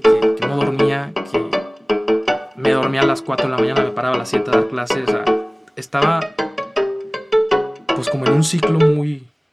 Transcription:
0.05 A2 C#4 A4
0.23 A2
0.42 F#2 B4
0.61 G#2
0.79 A2 C#5
1.17 F#2
1.35 E2
1.53 F#2 D5
1.90 G#2
2.08 A2
2.28 B2 D4 F#5
2.65 A2
2.83 F#2
3.02 E2 E4 E5
3.38 B2 D5
3.58 A2
3.76 G#2 E5
4.14 F#2
4.34 G#2
4.53 A2 E4 C#5
4.90 F#2 B4
5.08 G#2
5.27 A2 F#4
6.02 G#2 G#4 C5
6.22 D#5
6.39 D#3 C5
6.58 C#5
6.76 C3 D#5
7.14 C5
7.33 A4
7.51 C#3 F#4 B4
7.89 B2 E4 C#5
8.07 D5
8.26 A2 C#4 E5
8.63 G#2 C#5
8.80 A4

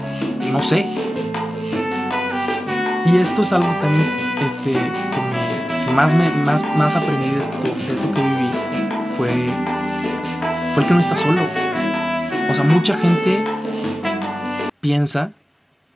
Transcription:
Already playing: C#2
0.03 C#4 C#5 E5, high conga
0.21 D2, high bongo, low bongo, high conga, short guiro
0.40 F#3 F#4 F#5, high bongo, high conga, short guiro
0.59 F#3 F#4 F#5, high bongo, long guiro
0.78 high bongo
0.97 A3 A4 C5, high bongo, high conga, short guiro
1.15 A1 A3 A4 C5, high bongo, high conga, short guiro
1.34 high bongo, high conga, long guiro
1.53 A3 A4 C5, high conga
1.72 G1 A4, high bongo, low bongo, high conga, short guiro
1.91 F#3 F#4 F#5, high bongo, high conga, short guiro
2.11 B4, high bongo, high conga, long guiro
2.28 B3 G4 B4 D5, high bongo, high conga
2.48 G4, high bongo, high conga, short guiro
2.67 D2 B3 F#4 B4 D5, high bongo, high conga, short guiro
2.86 high bongo, high conga, long guiro
3.04 B3 B4 D5, high conga
3.22 G1 G4, high bongo, low bongo, high conga, short guiro
3.42 G3 G4 G5, high bongo, short guiro
3.61 G3 G4 G5, high bongo, long guiro
3.80 B4, high bongo, high conga
3.99 B3 B4 D5, high bongo, high conga, short guiro
4.17 B1 B3 B4 D5, high bongo, high conga, short guiro
4.37 high bongo, high conga, long guiro
4.56 B3 B4 D5, high conga
4.74 A1 F#4, high bongo, low bongo, high conga, short guiro
4.93 G3 G4 G5, high bongo, high conga, short guiro
5.12 G4, high bongo, high conga, long guiro
5.31 C#4 E4 C#5 E5, high bongo, high conga
5.50 high bongo, high conga, short guiro
5.69 E2 C#4 E4 C#5 E5, high bongo, high conga, short guiro
5.88 high bongo, high conga, long guiro
6.07 C#4 F#4 C#5 E5, high conga
6.25 D2, high bongo, low bongo, high conga, short guiro
6.45 G3 G4 G5, high bongo, high conga, short guiro
6.64 G3 G4 G5, high bongo, high conga, long guiro
6.83 high bongo, high conga
7.02 C4 C5 D5, high bongo, high conga, short guiro
7.20 A1 C4 C5 D5, high bongo, high conga, short guiro
7.40 high bongo, high conga, long guiro
7.52 high bongo
7.59 C4 C5 D5, high conga
7.65 low bongo
7.77 G1, high conga, short guiro
7.90 low bongo
7.96 G3 G4 G5, low conga, short guiro
8.03 low bongo
8.15 G4, high bongo, high conga, long guiro
8.34 B3 B4 D5, high bongo, high conga
8.52 E4, high bongo, high conga, short guiro
8.71 D2 B3 B4 D5, high bongo, high conga, low conga, short guiro
8.91 E4, high bongo, high conga, low conga, long guiro
9.09 B3 B4 D5, high conga
9.28 E2 D4, high bongo, low bongo, high conga, short guiro
9.47 G3 G4 G5, high bongo, short guiro
9.65 G3 G4 G5, high bongo, long guiro
9.85 high bongo, high conga
10.04 B3 B4 D5, high bongo, high conga, short guiro
10.23 E2 B3 B4 D5, high bongo, high conga, short guiro
10.41 E4, high bongo, high conga, long guiro
10.61 B3 B4 D5, high conga
10.79 A1 G4, high bongo, low bongo, high conga, short guiro
10.98 G3 G4 G5, high bongo, high conga, short guiro
11.17 A4, high bongo, high conga, long guiro
11.36 C#4 F#4 C#5 E5, high bongo, high conga
11.55 F#4, high bongo, high conga, short guiro
11.73 E2 C#4 E4 C#5 E5, high bongo, high conga, low conga, short guiro
11.94 high bongo, high conga, long guiro
12.13 C#4 C#5 E5, high conga
12.31 D2 F#4, high bongo, low bongo, high conga, short guiro
12.51 F#3 F#4 F#5, high bongo, high conga, short guiro
12.69 F#3 F#4 F#5, high bongo, high conga, long guiro
12.88 A4, high bongo, high conga
13.08 A3 A4 C5, high bongo, high conga, short guiro
13.27 D2 A3 A4 C5, high bongo, short guiro
13.46 high bongo, high conga, long guiro
13.64 A3 A4 C5, high conga
13.83 G1, high bongo, low bongo, short guiro
14.03 F#3 E4 F#4 F#5, high bongo, low conga, short guiro
14.22 D4, high bongo, high conga, long guiro
14.40 B3 B4 D5, high bongo, high conga
14.59 high bongo, high conga, short guiro

